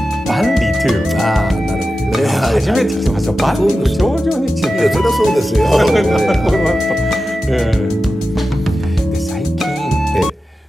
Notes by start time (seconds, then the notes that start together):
Already playing: D2 F#3 D4 E4 C#5 A5
0.11 cross-stick, closed hi-hat
0.24 F#3 D4 E4 C#5 F#5, closed hi-hat, muted conga, low conga
0.43 E5, muted fingered electric bass stroke, closed hi-hat
0.57 C#2, kick, closed hi-hat, muted conga
0.73 cross-stick, closed hi-hat
0.87 E2 G#3 D4 E4 C5 D5, cross-stick, closed hi-hat, high conga
1.05 E2 E5, closed hi-hat, high conga
1.18 closed hi-hat, high conga
1.36 A#1, kick, closed hi-hat
1.50 A1 G3 C#4 E4 A4 G5, kick, closed hi-hat, muted conga
1.68 closed hi-hat
1.82 closed hi-hat
1.98 B1, closed hi-hat
2.13 cross-stick, closed hi-hat, high conga
2.29 closed hi-hat
2.44 C#2, closed hi-hat, muted conga
2.60 closed hi-hat
2.75 G3 C#4 E4 A4, closed hi-hat, muted conga
2.92 closed hi-hat
3.06 A1, kick, closed hi-hat, muted conga, low conga
3.24 closed hi-hat
3.38 A1, cross-stick, closed hi-hat, high conga
3.54 E5, closed hi-hat, high conga
3.68 C#5, closed hi-hat, high conga
3.86 D#2 A4, kick, closed hi-hat
3.98 D2 F#3 D4 E4 C#5, kick, closed hi-hat, muted conga
4.18 closed hi-hat
4.31 closed hi-hat
4.48 E2, closed hi-hat
4.62 E5, cross-stick, closed hi-hat, high conga
4.78 closed hi-hat
4.93 D2 B5, closed hi-hat, low conga
5.09 cross-stick, closed hi-hat
5.24 F#3 D4 E4 C#5 A5, closed hi-hat, muted conga, low conga
5.41 closed hi-hat
5.55 C#2 A5, kick, closed hi-hat, muted conga
5.72 cross-stick, closed hi-hat
5.86 E2 G#3 D4 E4 C5 G5, cross-stick, closed hi-hat, high conga
6.04 E2 G5, closed hi-hat, high conga
6.17 closed hi-hat, high conga
6.34 A#1, kick, closed hi-hat
6.48 A1 G3 C#4 E4 A4 E5, kick, closed hi-hat, muted conga
6.66 closed hi-hat
6.80 closed hi-hat
6.97 B1, closed hi-hat
7.11 cross-stick, closed hi-hat, high conga
7.27 closed hi-hat
7.42 C#2, closed hi-hat, muted conga
7.58 cross-stick, closed hi-hat
7.73 G3 C#4 E4 A4, kick, closed hi-hat, muted conga
7.90 A2, closed hi-hat
8.04 A2, kick, closed hi-hat, muted conga, low conga
8.21 A1, closed hi-hat
8.35 B1, snare, high conga
8.52 high tom, high conga
8.66 D#2, mid tom, high conga
8.83 floor tom
8.97 D2 F#3 D4 E4 C#5, kick, closed hi-hat, muted conga
9.15 closed hi-hat
9.29 closed hi-hat
9.45 E2, closed hi-hat
9.60 F#5, cross-stick, closed hi-hat, high conga
9.76 A5, closed hi-hat
9.91 D2, closed hi-hat, muted conga, low conga
10.07 closed hi-hat
10.21 F#3 D4 E4 C#5 C#6, closed hi-hat, muted conga, low conga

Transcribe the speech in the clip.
万里という。ああなるほどね。初めて聞きました、万里の頂上にいやそれはそうですよ。なるほどと、えー、で最近、ええ。